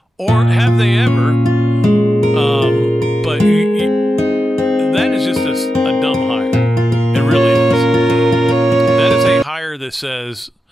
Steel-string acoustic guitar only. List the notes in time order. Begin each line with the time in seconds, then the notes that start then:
0.28 A#2
0.67 F4
1.07 C#4
1.46 F4
1.84 G#3
2.23 A#4
2.62 F4
3.02 A#4
3.40 G#3
3.79 C4
4.18 D#4
4.58 C4
4.97 D#4
5.36 A#4
5.75 C4
6.14 A#4
6.53 A#2
6.77 F4
6.92 A#4
7.16 C#4
7.31 F4
7.55 A#4
7.71 C#4
7.94 F4
8.10 A#2
8.32 F4
8.48 A#4
8.72 C#4
8.87 F4
9.11 A#4
9.26 C#4